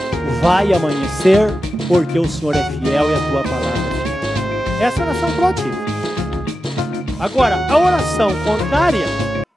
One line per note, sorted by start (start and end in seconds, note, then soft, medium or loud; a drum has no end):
0.00 0.17 C3 medium
0.00 0.16 C4 medium
0.00 0.15 C5 medium
0.12 0.50 D#2 loud
0.12 0.73 A#2 medium
0.12 0.74 A#3 medium
0.12 0.34 C#4 medium
0.12 0.34 F4 medium
0.12 0.34 F#4 medium
0.12 0.34 G#4 medium
0.12 0.73 A#4 loud
0.12 kick medium
0.12 closed hi-hat medium
0.12 low conga medium
0.12 claves medium
0.12 shekere loud
0.28 0.36 C#3 medium
0.28 shekere soft
0.43 0.59 D#3 medium
0.43 kick medium
0.43 snare medium
0.43 closed hi-hat medium
0.43 high conga medium
0.43 shekere medium
0.58 0.70 D#2 loud
0.58 claves medium
0.58 shekere soft
0.72 1.60 G#2 medium
0.72 0.89 C#3 medium
0.72 1.61 G#3 medium
0.72 0.94 C#4 medium
0.72 0.94 F4 medium
0.72 0.94 F#4 medium
0.72 1.60 G#4 medium
0.72 0.95 A#4 medium
0.72 closed hi-hat medium
0.72 shekere medium
0.88 muted fingered electric bass stroke soft
0.88 snare medium
0.88 closed hi-hat soft
0.88 shekere soft
1.02 1.15 C#2 medium
1.02 1.19 D#3 medium
1.02 open hi-hat medium
1.02 high conga medium
1.02 claves medium
1.02 shekere medium
1.18 snare medium
1.18 closed hi-hat soft
1.18 low conga medium
1.18 shekere soft
1.32 1.57 C#2 medium
1.32 1.41 F3 loud
1.32 1.55 C4 medium
1.32 1.55 D#4 medium
1.32 1.55 F4 medium
1.32 closed hi-hat medium
1.32 high conga medium
1.32 shekere medium
1.48 1.56 C#3 medium
1.48 kick medium
1.48 closed hi-hat soft
1.48 low conga medium
1.48 shekere soft
1.63 1.79 D#3 medium
1.63 kick medium
1.63 closed hi-hat medium
1.63 high conga medium
1.63 claves medium
1.63 shekere medium
1.73 high conga loud
1.78 2.26 C#3 medium
1.78 snare medium
1.78 closed hi-hat soft
1.78 shekere soft
1.84 high conga loud
1.93 2.02 C3 medium
1.93 2.16 C4 medium
1.93 2.16 D#4 medium
1.93 2.16 F4 loud
1.93 closed hi-hat medium
1.93 low conga loud
1.93 shekere loud
2.09 2.17 C#3 medium
2.09 closed hi-hat soft
2.09 claves medium
2.09 shekere soft
2.14 low conga loud
2.24 2.37 C#2 loud
2.24 2.40 D#3 medium
2.24 kick medium
2.24 open hi-hat medium
2.24 low conga medium
2.24 shekere medium
2.34 low conga loud
2.41 low conga medium
2.41 shekere soft
2.53 2.91 D#2 loud
2.53 2.68 F#3 medium
2.53 2.77 C#4 medium
2.53 2.77 F4 medium
2.53 2.68 F#4 loud
2.53 2.77 F#4 medium
2.53 2.77 G#4 medium
2.53 2.67 F#5 loud
2.53 kick loud
2.53 closed hi-hat medium
2.53 low conga medium
2.53 claves medium
2.53 shekere loud
2.69 2.77 C#3 medium
2.69 shekere soft
2.84 3.00 D#3 medium
2.84 3.46 D#3 medium
2.84 3.48 D#4 loud
2.84 3.47 D#5 loud
2.84 snare medium
2.84 closed hi-hat medium
2.84 high conga medium
2.84 shekere medium
3.00 3.36 D#2 loud
3.00 snare soft
3.00 closed hi-hat soft
3.00 claves medium
3.00 shekere soft
3.15 3.30 C#3 medium
3.15 3.37 C#4 medium
3.15 3.37 F4 medium
3.15 3.37 F#4 medium
3.15 3.37 G#4 medium
3.15 snare soft
3.15 closed hi-hat medium
3.15 shekere loud
3.31 shekere soft
3.44 3.70 D#2 medium
3.44 4.08 C3 medium
3.44 3.60 D#3 medium
3.44 4.09 C4 medium
3.44 4.07 C5 loud
3.44 open hi-hat medium
3.44 high conga loud
3.44 claves medium
3.44 shekere medium
3.60 snare medium
3.60 closed hi-hat soft
3.60 low conga medium
3.60 shekere soft
3.75 4.12 C#2 medium
3.75 3.83 F3 medium
3.75 3.98 D#4 medium
3.75 3.98 F4 medium
3.75 3.98 C5 medium
3.75 snare soft
3.75 closed hi-hat medium
3.75 shekere medium
3.90 3.98 C#3 medium
3.90 kick medium
3.90 snare soft
3.90 low conga medium
3.90 shekere soft
4.05 4.38 C#3 medium
4.05 4.21 D#3 medium
4.05 4.38 C#4 medium
4.05 4.39 C#5 loud
4.05 closed hi-hat medium
4.05 high conga loud
4.05 claves medium
4.05 shekere medium
4.22 4.58 G#1 medium
4.22 snare medium
4.22 closed hi-hat soft
4.22 shekere soft
4.35 4.44 C3 medium
4.35 4.97 C3 medium
4.35 4.97 C4 medium
4.35 4.58 D#4 medium
4.35 4.58 F4 medium
4.35 4.58 C5 medium
4.35 4.97 C5 loud
4.35 closed hi-hat medium
4.35 high conga medium
4.35 shekere loud
4.51 muted clean electric guitar stroke medium
4.51 high conga medium
4.51 claves medium
4.51 shekere soft
4.66 4.79 G#1 loud
4.66 4.82 F3 medium
4.66 kick medium
4.66 open hi-hat medium
4.66 shekere medium
4.82 shekere soft
4.96 5.34 D#2 medium
4.96 5.59 A#2 medium
4.96 5.63 A#3 medium
4.96 5.18 C#4 medium
4.96 5.19 F4 medium
4.96 5.18 F#4 medium
4.96 5.18 G#4 medium
4.96 5.60 A#4 loud
4.96 kick loud
4.96 closed hi-hat medium
4.96 low conga medium
4.96 claves medium
4.96 shekere medium
5.12 5.20 A#2 medium
5.12 snare soft
5.12 shekere soft
5.27 5.42 D#3 medium
5.27 snare medium
5.27 closed hi-hat medium
5.27 high conga medium
5.27 shekere medium
5.42 5.54 D#2 loud
5.42 claves medium
5.42 shekere soft
5.57 6.48 G#2 medium
5.57 5.73 C#3 medium
5.57 5.79 C#4 medium
5.57 5.79 F4 medium
5.57 5.79 F#4 medium
5.57 5.79 G#4 medium
5.57 6.49 G#4 medium
5.57 closed hi-hat medium
5.57 shekere medium
5.61 6.50 G#3 medium
5.72 muted fingered electric bass stroke soft
5.72 closed hi-hat soft
5.72 high conga medium
5.72 shekere soft
5.87 6.00 G#2 loud
5.87 6.02 D#3 medium
5.87 open hi-hat medium
5.87 high conga loud
5.87 claves medium
5.87 shekere medium
6.03 snare medium
6.03 closed hi-hat soft
6.03 low conga medium
6.03 shekere soft
6.17 6.42 C#2 medium
6.17 6.25 F3 medium
6.17 6.40 C4 medium
6.17 6.40 D#4 medium
6.17 6.39 F4 medium
6.17 closed hi-hat medium
6.17 high conga medium
6.17 shekere medium
6.33 6.41 D#3 medium
6.33 kick medium
6.33 closed hi-hat soft
6.33 low conga medium
6.33 shekere soft
6.47 6.63 D#3 medium
6.47 closed hi-hat medium
6.47 high conga loud
6.47 claves medium
6.47 shekere medium
6.63 7.10 C#3 medium
6.63 snare medium
6.63 closed hi-hat soft
6.63 shekere soft
6.77 6.85 C3 medium
6.77 6.99 C4 medium
6.77 6.99 D#4 medium
6.77 7.00 F4 loud
6.77 closed hi-hat medium
6.77 high conga medium
6.77 shekere medium
6.93 7.01 C#3 medium
6.93 closed hi-hat soft
6.93 high conga medium
6.93 claves medium
6.93 shekere soft
7.08 7.21 C#2 loud
7.08 7.23 D#3 medium
7.08 kick medium
7.08 open hi-hat medium
7.08 high conga medium
7.08 shekere medium
7.23 snare soft
7.23 shekere soft
7.38 7.76 D#2 loud
7.38 7.68 F#3 medium
7.38 7.61 C#4 medium
7.38 7.60 F4 medium
7.38 7.60 F#4 medium
7.38 7.68 F#4 loud
7.38 7.61 G#4 medium
7.38 7.68 F#5 loud
7.38 kick medium
7.38 closed hi-hat medium
7.38 low conga medium
7.38 claves medium
7.38 shekere medium
7.54 muted clean electric guitar stroke medium
7.54 shekere soft
7.68 7.84 D#3 medium
7.68 8.31 D#3 medium
7.68 8.33 D#4 medium
7.68 snare medium
7.68 closed hi-hat medium
7.68 high conga medium
7.68 shekere medium
7.72 8.34 D#5 loud
7.83 8.20 D#2 medium
7.83 snare soft
7.83 closed hi-hat soft
7.83 claves medium
7.83 shekere soft
7.98 8.14 C#3 medium
7.98 8.21 C#4 medium
7.98 8.21 F4 medium
7.98 8.21 F#4 medium
7.98 8.21 G#4 medium
7.98 closed hi-hat medium
7.98 shekere medium
8.14 high conga medium
8.14 shekere soft
8.28 8.53 D#2 loud
8.28 8.62 A#2 medium
8.28 8.45 D#3 medium
8.28 8.63 A#3 medium
8.28 8.64 A#4 medium
8.28 open hi-hat medium
8.28 high conga medium
8.28 claves medium
8.28 shekere medium
8.43 snare medium
8.43 closed hi-hat soft
8.43 shekere soft
8.58 8.96 C#2 loud
8.58 8.90 C#3 medium
8.58 8.67 F3 medium
8.58 8.90 C#4 medium
8.58 8.81 D#4 medium
8.58 8.81 F4 medium
8.58 8.81 C5 loud
8.58 closed hi-hat medium
8.58 shekere medium
8.63 8.91 C#5 loud
8.74 8.82 C#3 medium
8.74 kick medium
8.74 snare soft
8.74 low conga medium
8.74 shekere soft
8.88 9.44 C#3 medium
8.88 9.05 D#3 medium
8.88 9.44 C#4 medium
8.88 9.44 C#5 loud
8.88 closed hi-hat medium
8.88 high conga loud
8.88 claves medium
8.88 shekere medium
9.04 9.41 G#1 medium
9.04 snare medium
9.04 closed hi-hat soft
9.04 shekere soft
9.19 9.27 C3 medium
9.19 9.42 D#4 medium
9.19 9.42 F4 medium
9.19 9.42 C5 medium
9.19 closed hi-hat medium
9.19 high conga loud
9.19 shekere medium
9.35 9.43 C#3 medium
9.35 high conga medium
9.35 claves medium
9.35 shekere soft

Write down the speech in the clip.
Vai amanhecer, porque o Senhor é fiel e a tua palavra é fiel. Essa é a oração proativa. Agora, a oração contrária